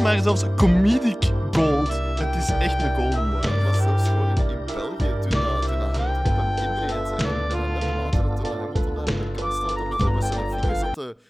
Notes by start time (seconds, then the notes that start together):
Already playing: G2 A#3 D4 E4 G4 A#4
0.00 D5
0.28 E4 A#4 C5, closed hi-hat
0.60 C2 E4 A#4 D5, kick, closed hi-hat
0.91 E4 A#4 D5, closed hi-hat
1.21 G2 E4 A#4 C5, kick, closed hi-hat
1.53 C2 E4 A#4 D5, snare, closed hi-hat
1.59 D5
1.85 E4 A#4 D5, closed hi-hat
1.90 E5
2.17 E4 A#4 E5, closed hi-hat
2.22 G5
2.48 C2 D#4 E4 F4 G#4 A#4 B4 D5, kick, closed hi-hat
2.79 D4 E4 G4 A#4 D5, closed hi-hat
3.11 E4 A#4 E5, closed hi-hat
3.17 E5
3.41 G2 E4 A#4 D5, snare, closed hi-hat
3.48 D5
3.74 E4 A#4 C5, closed hi-hat
3.80 G4
4.04 E4 A#4 C5, closed hi-hat
4.36 C2 E4 A#4 D5, kick, closed hi-hat
4.68 E4 A#4 E5, closed hi-hat
5.00 G2 E4 A#4 D5, kick, closed hi-hat
5.31 C2 E4 A#4 D5, snare, closed hi-hat
5.36 D5
5.61 E4 A#4 C5, closed hi-hat
5.68 E5
5.93 E4 A#4 C5, snare, closed hi-hat
5.99 G5
6.24 G1 B3 D4 F4 A4 B4, kick, closed hi-hat
6.56 F4 A4 B4, closed hi-hat
6.87 F4 A4 B4, closed hi-hat
6.92 E5
7.18 D2 F4 A4 B4, snare, closed hi-hat
7.25 D5
7.50 F4 A4 B4, closed hi-hat
7.55 F4
7.80 F4 A4 B4, snare, closed hi-hat
8.12 G1 F4 A4 D5, kick, closed hi-hat
8.43 F4 A4 D5, closed hi-hat
8.74 D2 F4 A4 B4, kick, closed hi-hat
9.05 G1 F4 A4 B4, snare, closed hi-hat
9.37 F4 A4 B4, closed hi-hat
9.44 D6
9.69 F4 A4 B4, closed hi-hat
9.76 A#5
9.93 D6
10.00 G1 B3 D4 F4 A4 B4, kick, closed hi-hat
10.08 A#5
10.22 G5
10.32 F4 A4 D5, closed hi-hat
10.38 A#5
10.54 G5
10.63 F4 A4 B4, kick, closed hi-hat
10.69 F5
10.84 G5